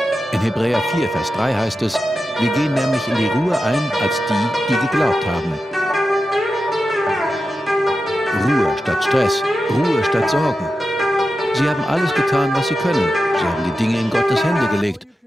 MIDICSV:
0, 0, Header, 1, 4, 480
1, 0, Start_track
1, 0, Tempo, 395517
1, 911, Time_signature, 4, 2, 24, 8
1, 9067, Tempo, 391134
1, 18079, End_track
2, 0, Start_track
2, 0, Title_t, "Sitar"
2, 0, Program_c, 0, 104
2, 0, Note_on_c, 0, 73, 90
2, 147, Note_on_c, 0, 74, 95
2, 175, Note_off_c, 0, 73, 0
2, 395, Note_off_c, 0, 74, 0
2, 409, Note_on_c, 0, 74, 37
2, 643, Note_off_c, 0, 74, 0
2, 893, Note_on_c, 0, 70, 72
2, 1401, Note_on_c, 0, 74, 39
2, 1576, Note_off_c, 0, 70, 0
2, 1610, Note_off_c, 0, 74, 0
2, 1625, Note_on_c, 0, 74, 36
2, 1853, Note_off_c, 0, 74, 0
2, 1906, Note_on_c, 0, 74, 34
2, 2115, Note_off_c, 0, 74, 0
2, 2366, Note_on_c, 0, 75, 101
2, 2609, Note_off_c, 0, 75, 0
2, 2618, Note_on_c, 0, 74, 86
2, 2832, Note_off_c, 0, 74, 0
2, 2864, Note_on_c, 0, 70, 71
2, 3075, Note_off_c, 0, 70, 0
2, 3107, Note_on_c, 0, 74, 35
2, 3317, Note_off_c, 0, 74, 0
2, 3353, Note_on_c, 0, 75, 94
2, 3551, Note_off_c, 0, 75, 0
2, 3556, Note_on_c, 0, 74, 83
2, 3743, Note_off_c, 0, 74, 0
2, 3767, Note_on_c, 0, 73, 50
2, 3809, Note_off_c, 0, 73, 0
2, 3813, Note_on_c, 0, 70, 66
2, 4029, Note_off_c, 0, 70, 0
2, 4286, Note_on_c, 0, 75, 87
2, 4526, Note_off_c, 0, 75, 0
2, 4531, Note_on_c, 0, 74, 85
2, 4763, Note_off_c, 0, 74, 0
2, 4769, Note_on_c, 0, 70, 86
2, 4777, Note_on_c, 0, 74, 41
2, 4981, Note_off_c, 0, 74, 0
2, 4996, Note_on_c, 0, 74, 39
2, 5220, Note_off_c, 0, 74, 0
2, 5249, Note_on_c, 0, 74, 39
2, 5434, Note_off_c, 0, 70, 0
2, 5466, Note_off_c, 0, 74, 0
2, 5506, Note_on_c, 0, 70, 98
2, 5730, Note_on_c, 0, 66, 91
2, 5738, Note_off_c, 0, 70, 0
2, 5970, Note_off_c, 0, 66, 0
2, 5980, Note_on_c, 0, 67, 89
2, 6209, Note_on_c, 0, 70, 86
2, 6214, Note_off_c, 0, 67, 0
2, 6426, Note_off_c, 0, 70, 0
2, 6468, Note_on_c, 0, 74, 40
2, 6675, Note_off_c, 0, 74, 0
2, 6710, Note_on_c, 0, 74, 40
2, 6916, Note_off_c, 0, 74, 0
2, 6955, Note_on_c, 0, 66, 90
2, 7180, Note_off_c, 0, 66, 0
2, 7204, Note_on_c, 0, 67, 100
2, 7424, Note_on_c, 0, 74, 41
2, 7632, Note_off_c, 0, 74, 0
2, 7664, Note_on_c, 0, 70, 102
2, 7670, Note_off_c, 0, 67, 0
2, 7915, Note_on_c, 0, 74, 42
2, 8116, Note_off_c, 0, 74, 0
2, 8140, Note_off_c, 0, 70, 0
2, 8151, Note_on_c, 0, 69, 101
2, 8371, Note_on_c, 0, 67, 96
2, 8375, Note_off_c, 0, 69, 0
2, 8601, Note_off_c, 0, 67, 0
2, 8606, Note_on_c, 0, 63, 90
2, 8846, Note_on_c, 0, 74, 39
2, 9051, Note_off_c, 0, 74, 0
2, 9066, Note_on_c, 0, 74, 45
2, 9289, Note_off_c, 0, 74, 0
2, 9298, Note_off_c, 0, 63, 0
2, 9303, Note_on_c, 0, 67, 96
2, 9549, Note_on_c, 0, 70, 98
2, 9552, Note_off_c, 0, 67, 0
2, 9787, Note_off_c, 0, 70, 0
2, 9792, Note_on_c, 0, 69, 102
2, 10038, Note_off_c, 0, 69, 0
2, 10039, Note_on_c, 0, 66, 90
2, 10281, Note_off_c, 0, 66, 0
2, 10302, Note_on_c, 0, 67, 80
2, 10511, Note_off_c, 0, 67, 0
2, 10547, Note_on_c, 0, 74, 41
2, 10754, Note_off_c, 0, 74, 0
2, 10762, Note_on_c, 0, 66, 91
2, 11002, Note_off_c, 0, 66, 0
2, 11007, Note_on_c, 0, 67, 103
2, 11224, Note_on_c, 0, 74, 42
2, 11452, Note_off_c, 0, 74, 0
2, 11479, Note_on_c, 0, 70, 101
2, 11495, Note_off_c, 0, 67, 0
2, 11744, Note_on_c, 0, 74, 43
2, 11953, Note_off_c, 0, 74, 0
2, 11968, Note_off_c, 0, 70, 0
2, 11973, Note_on_c, 0, 69, 97
2, 12202, Note_on_c, 0, 67, 98
2, 12211, Note_off_c, 0, 69, 0
2, 12434, Note_off_c, 0, 67, 0
2, 12439, Note_on_c, 0, 63, 98
2, 12676, Note_on_c, 0, 74, 38
2, 12899, Note_off_c, 0, 74, 0
2, 13152, Note_on_c, 0, 70, 98
2, 13179, Note_off_c, 0, 63, 0
2, 13388, Note_on_c, 0, 67, 97
2, 13401, Note_off_c, 0, 70, 0
2, 13626, Note_on_c, 0, 70, 99
2, 13639, Note_off_c, 0, 67, 0
2, 13854, Note_off_c, 0, 70, 0
2, 13868, Note_on_c, 0, 69, 94
2, 14094, Note_off_c, 0, 69, 0
2, 14097, Note_on_c, 0, 62, 75
2, 14328, Note_off_c, 0, 62, 0
2, 14358, Note_on_c, 0, 74, 41
2, 14580, Note_off_c, 0, 74, 0
2, 14582, Note_on_c, 0, 66, 89
2, 14727, Note_on_c, 0, 69, 71
2, 14758, Note_off_c, 0, 66, 0
2, 14814, Note_on_c, 0, 67, 107
2, 14818, Note_off_c, 0, 69, 0
2, 15065, Note_on_c, 0, 74, 41
2, 15291, Note_on_c, 0, 70, 111
2, 15292, Note_off_c, 0, 74, 0
2, 15318, Note_off_c, 0, 67, 0
2, 15543, Note_on_c, 0, 74, 45
2, 15761, Note_off_c, 0, 70, 0
2, 15766, Note_on_c, 0, 69, 107
2, 15770, Note_off_c, 0, 74, 0
2, 16026, Note_off_c, 0, 69, 0
2, 16030, Note_on_c, 0, 67, 98
2, 16261, Note_off_c, 0, 67, 0
2, 16266, Note_on_c, 0, 63, 87
2, 16524, Note_on_c, 0, 74, 39
2, 16740, Note_off_c, 0, 74, 0
2, 16767, Note_on_c, 0, 74, 44
2, 16936, Note_off_c, 0, 63, 0
2, 16981, Note_off_c, 0, 74, 0
2, 17002, Note_on_c, 0, 74, 42
2, 17218, Note_off_c, 0, 74, 0
2, 17255, Note_on_c, 0, 67, 111
2, 17486, Note_off_c, 0, 67, 0
2, 17520, Note_on_c, 0, 63, 99
2, 17738, Note_off_c, 0, 63, 0
2, 17755, Note_on_c, 0, 62, 83
2, 17953, Note_off_c, 0, 62, 0
2, 17971, Note_on_c, 0, 74, 43
2, 18079, Note_off_c, 0, 74, 0
2, 18079, End_track
3, 0, Start_track
3, 0, Title_t, "Tanpura"
3, 0, Program_c, 1, 104
3, 0, Note_on_c, 1, 38, 59
3, 0, Note_on_c, 1, 50, 59
3, 103, Note_on_c, 1, 45, 62
3, 776, Note_off_c, 1, 50, 0
3, 776, Note_on_c, 1, 50, 60
3, 1440, Note_off_c, 1, 50, 0
3, 1440, Note_on_c, 1, 50, 57
3, 2114, Note_off_c, 1, 38, 0
3, 2119, Note_on_c, 1, 38, 61
3, 2767, Note_off_c, 1, 45, 0
3, 2772, Note_on_c, 1, 45, 60
3, 3450, Note_off_c, 1, 50, 0
3, 3450, Note_on_c, 1, 50, 57
3, 4139, Note_off_c, 1, 50, 0
3, 4139, Note_on_c, 1, 50, 58
3, 4768, Note_off_c, 1, 45, 0
3, 4773, Note_on_c, 1, 45, 64
3, 5451, Note_off_c, 1, 50, 0
3, 5451, Note_on_c, 1, 50, 62
3, 6107, Note_off_c, 1, 50, 0
3, 6107, Note_on_c, 1, 50, 61
3, 6757, Note_off_c, 1, 38, 0
3, 6762, Note_on_c, 1, 38, 66
3, 7414, Note_off_c, 1, 45, 0
3, 7419, Note_on_c, 1, 45, 64
3, 8089, Note_off_c, 1, 50, 0
3, 8089, Note_on_c, 1, 50, 62
3, 8768, Note_off_c, 1, 50, 0
3, 8768, Note_on_c, 1, 50, 72
3, 9426, Note_off_c, 1, 38, 0
3, 9430, Note_on_c, 1, 38, 66
3, 10108, Note_off_c, 1, 45, 0
3, 10113, Note_on_c, 1, 45, 69
3, 10786, Note_off_c, 1, 50, 0
3, 10786, Note_on_c, 1, 50, 65
3, 11446, Note_off_c, 1, 50, 0
3, 11446, Note_on_c, 1, 50, 62
3, 12129, Note_off_c, 1, 38, 0
3, 12133, Note_on_c, 1, 38, 65
3, 12786, Note_off_c, 1, 45, 0
3, 12791, Note_on_c, 1, 45, 66
3, 13444, Note_off_c, 1, 50, 0
3, 13444, Note_on_c, 1, 50, 64
3, 14137, Note_off_c, 1, 50, 0
3, 14137, Note_on_c, 1, 50, 65
3, 14786, Note_off_c, 1, 38, 0
3, 14791, Note_on_c, 1, 38, 63
3, 15470, Note_off_c, 1, 45, 0
3, 15475, Note_on_c, 1, 45, 68
3, 16136, Note_off_c, 1, 50, 0
3, 16136, Note_on_c, 1, 50, 68
3, 16799, Note_off_c, 1, 50, 0
3, 16799, Note_on_c, 1, 50, 69
3, 17470, Note_off_c, 1, 38, 0
3, 17475, Note_on_c, 1, 38, 72
3, 18079, Note_off_c, 1, 38, 0
3, 18079, Note_off_c, 1, 45, 0
3, 18079, Note_off_c, 1, 50, 0
3, 18079, End_track
4, 0, Start_track
4, 0, Title_t, "Tabla"
4, 187, Note_on_c, 9, 60, 58
4, 308, Note_off_c, 9, 60, 0
4, 422, Note_on_c, 9, 60, 74
4, 543, Note_off_c, 9, 60, 0
4, 652, Note_on_c, 9, 60, 60
4, 774, Note_off_c, 9, 60, 0
4, 895, Note_on_c, 9, 60, 102
4, 895, Note_on_c, 9, 64, 94
4, 1017, Note_off_c, 9, 60, 0
4, 1017, Note_off_c, 9, 64, 0
4, 1130, Note_on_c, 9, 62, 76
4, 1252, Note_off_c, 9, 62, 0
4, 1376, Note_on_c, 9, 60, 76
4, 1498, Note_off_c, 9, 60, 0
4, 1626, Note_on_c, 9, 37, 58
4, 1747, Note_off_c, 9, 37, 0
4, 1870, Note_on_c, 9, 60, 71
4, 1870, Note_on_c, 9, 64, 67
4, 1992, Note_off_c, 9, 60, 0
4, 1992, Note_off_c, 9, 64, 0
4, 2115, Note_on_c, 9, 64, 52
4, 2236, Note_off_c, 9, 64, 0
4, 2353, Note_on_c, 9, 60, 75
4, 2474, Note_off_c, 9, 60, 0
4, 2595, Note_on_c, 9, 37, 61
4, 2717, Note_off_c, 9, 37, 0
4, 2841, Note_on_c, 9, 60, 73
4, 2962, Note_off_c, 9, 60, 0
4, 3078, Note_on_c, 9, 62, 58
4, 3200, Note_off_c, 9, 62, 0
4, 3318, Note_on_c, 9, 60, 73
4, 3439, Note_off_c, 9, 60, 0
4, 3553, Note_on_c, 9, 37, 58
4, 3668, Note_on_c, 9, 62, 59
4, 3674, Note_off_c, 9, 37, 0
4, 3786, Note_on_c, 9, 63, 70
4, 3790, Note_off_c, 9, 62, 0
4, 3908, Note_off_c, 9, 63, 0
4, 4023, Note_on_c, 9, 60, 59
4, 4144, Note_off_c, 9, 60, 0
4, 4266, Note_on_c, 9, 60, 77
4, 4387, Note_off_c, 9, 60, 0
4, 4505, Note_on_c, 9, 60, 55
4, 4626, Note_off_c, 9, 60, 0
4, 4739, Note_on_c, 9, 60, 112
4, 4739, Note_on_c, 9, 64, 99
4, 4860, Note_off_c, 9, 60, 0
4, 4860, Note_off_c, 9, 64, 0
4, 4984, Note_on_c, 9, 62, 90
4, 5105, Note_off_c, 9, 62, 0
4, 5226, Note_on_c, 9, 60, 86
4, 5348, Note_off_c, 9, 60, 0
4, 5478, Note_on_c, 9, 37, 68
4, 5600, Note_off_c, 9, 37, 0
4, 5724, Note_on_c, 9, 60, 80
4, 5724, Note_on_c, 9, 64, 71
4, 5845, Note_off_c, 9, 60, 0
4, 5845, Note_off_c, 9, 64, 0
4, 5951, Note_on_c, 9, 62, 66
4, 6071, Note_on_c, 9, 64, 58
4, 6072, Note_off_c, 9, 62, 0
4, 6192, Note_off_c, 9, 64, 0
4, 6197, Note_on_c, 9, 60, 83
4, 6318, Note_off_c, 9, 60, 0
4, 6448, Note_on_c, 9, 37, 67
4, 6569, Note_off_c, 9, 37, 0
4, 6689, Note_on_c, 9, 60, 83
4, 6810, Note_off_c, 9, 60, 0
4, 6933, Note_on_c, 9, 37, 68
4, 7047, Note_on_c, 9, 62, 66
4, 7054, Note_off_c, 9, 37, 0
4, 7159, Note_on_c, 9, 60, 86
4, 7168, Note_off_c, 9, 62, 0
4, 7281, Note_off_c, 9, 60, 0
4, 7395, Note_on_c, 9, 62, 65
4, 7516, Note_off_c, 9, 62, 0
4, 7630, Note_on_c, 9, 63, 83
4, 7752, Note_off_c, 9, 63, 0
4, 7870, Note_on_c, 9, 60, 68
4, 7992, Note_off_c, 9, 60, 0
4, 8103, Note_on_c, 9, 60, 82
4, 8224, Note_off_c, 9, 60, 0
4, 8356, Note_on_c, 9, 60, 66
4, 8478, Note_off_c, 9, 60, 0
4, 8576, Note_on_c, 9, 60, 114
4, 8576, Note_on_c, 9, 64, 103
4, 8697, Note_off_c, 9, 60, 0
4, 8697, Note_off_c, 9, 64, 0
4, 8821, Note_on_c, 9, 62, 86
4, 8942, Note_off_c, 9, 62, 0
4, 9058, Note_on_c, 9, 62, 80
4, 9180, Note_off_c, 9, 62, 0
4, 9181, Note_on_c, 9, 62, 60
4, 9303, Note_off_c, 9, 62, 0
4, 9313, Note_on_c, 9, 37, 67
4, 9433, Note_on_c, 9, 62, 65
4, 9435, Note_off_c, 9, 37, 0
4, 9556, Note_off_c, 9, 62, 0
4, 9559, Note_on_c, 9, 60, 84
4, 9559, Note_on_c, 9, 64, 76
4, 9682, Note_off_c, 9, 60, 0
4, 9682, Note_off_c, 9, 64, 0
4, 9805, Note_on_c, 9, 64, 63
4, 9927, Note_off_c, 9, 64, 0
4, 10035, Note_on_c, 9, 60, 86
4, 10158, Note_off_c, 9, 60, 0
4, 10275, Note_on_c, 9, 37, 66
4, 10398, Note_off_c, 9, 37, 0
4, 10517, Note_on_c, 9, 60, 88
4, 10640, Note_off_c, 9, 60, 0
4, 10756, Note_on_c, 9, 37, 68
4, 10871, Note_on_c, 9, 62, 68
4, 10879, Note_off_c, 9, 37, 0
4, 10993, Note_on_c, 9, 60, 86
4, 10994, Note_off_c, 9, 62, 0
4, 11115, Note_off_c, 9, 60, 0
4, 11235, Note_on_c, 9, 62, 67
4, 11358, Note_off_c, 9, 62, 0
4, 11470, Note_on_c, 9, 63, 82
4, 11592, Note_off_c, 9, 63, 0
4, 11720, Note_on_c, 9, 60, 70
4, 11843, Note_off_c, 9, 60, 0
4, 11962, Note_on_c, 9, 60, 81
4, 12085, Note_off_c, 9, 60, 0
4, 12198, Note_on_c, 9, 60, 68
4, 12320, Note_off_c, 9, 60, 0
4, 12441, Note_on_c, 9, 60, 115
4, 12441, Note_on_c, 9, 64, 99
4, 12564, Note_off_c, 9, 60, 0
4, 12564, Note_off_c, 9, 64, 0
4, 12672, Note_on_c, 9, 62, 91
4, 12795, Note_off_c, 9, 62, 0
4, 12921, Note_on_c, 9, 60, 87
4, 13043, Note_off_c, 9, 60, 0
4, 13164, Note_on_c, 9, 37, 66
4, 13286, Note_off_c, 9, 37, 0
4, 13403, Note_on_c, 9, 60, 88
4, 13403, Note_on_c, 9, 64, 77
4, 13526, Note_off_c, 9, 60, 0
4, 13526, Note_off_c, 9, 64, 0
4, 13632, Note_on_c, 9, 64, 61
4, 13755, Note_off_c, 9, 64, 0
4, 13871, Note_on_c, 9, 60, 85
4, 13993, Note_off_c, 9, 60, 0
4, 14114, Note_on_c, 9, 37, 65
4, 14237, Note_off_c, 9, 37, 0
4, 14363, Note_on_c, 9, 60, 83
4, 14486, Note_off_c, 9, 60, 0
4, 14593, Note_on_c, 9, 62, 65
4, 14716, Note_off_c, 9, 62, 0
4, 14823, Note_on_c, 9, 60, 83
4, 14945, Note_off_c, 9, 60, 0
4, 15072, Note_on_c, 9, 62, 70
4, 15195, Note_off_c, 9, 62, 0
4, 15311, Note_on_c, 9, 63, 85
4, 15434, Note_off_c, 9, 63, 0
4, 15550, Note_on_c, 9, 60, 65
4, 15672, Note_off_c, 9, 60, 0
4, 15793, Note_on_c, 9, 60, 86
4, 15916, Note_off_c, 9, 60, 0
4, 16043, Note_on_c, 9, 60, 70
4, 16166, Note_off_c, 9, 60, 0
4, 16276, Note_on_c, 9, 60, 109
4, 16276, Note_on_c, 9, 64, 105
4, 16399, Note_off_c, 9, 60, 0
4, 16399, Note_off_c, 9, 64, 0
4, 16507, Note_on_c, 9, 62, 90
4, 16630, Note_off_c, 9, 62, 0
4, 16741, Note_on_c, 9, 62, 84
4, 16863, Note_off_c, 9, 62, 0
4, 16863, Note_on_c, 9, 62, 64
4, 16986, Note_off_c, 9, 62, 0
4, 16986, Note_on_c, 9, 37, 69
4, 17108, Note_off_c, 9, 37, 0
4, 17111, Note_on_c, 9, 62, 67
4, 17215, Note_on_c, 9, 63, 88
4, 17215, Note_on_c, 9, 64, 72
4, 17234, Note_off_c, 9, 62, 0
4, 17337, Note_off_c, 9, 63, 0
4, 17337, Note_off_c, 9, 64, 0
4, 17455, Note_on_c, 9, 37, 87
4, 17577, Note_off_c, 9, 37, 0
4, 17712, Note_on_c, 9, 60, 106
4, 17712, Note_on_c, 9, 64, 90
4, 17835, Note_off_c, 9, 60, 0
4, 17835, Note_off_c, 9, 64, 0
4, 18079, End_track
0, 0, End_of_file